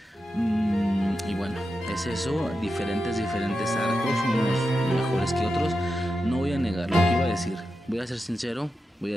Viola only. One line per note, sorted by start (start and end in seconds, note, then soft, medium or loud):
0.16 0.68 G#4 soft
0.72 0.80 A#4 soft
1.00 1.57 G#4 soft
1.55 1.82 A#4 soft
1.83 2.11 C5 soft
2.11 2.38 A#4 medium
2.40 2.65 G#4 soft
2.66 3.21 G4 medium
3.22 3.51 F4 medium
3.49 4.05 C#5 medium
4.06 4.35 C5 medium
4.33 4.91 A#4 medium
4.90 5.20 G4 medium
5.18 6.06 F4 medium
6.92 7.24 F4 medium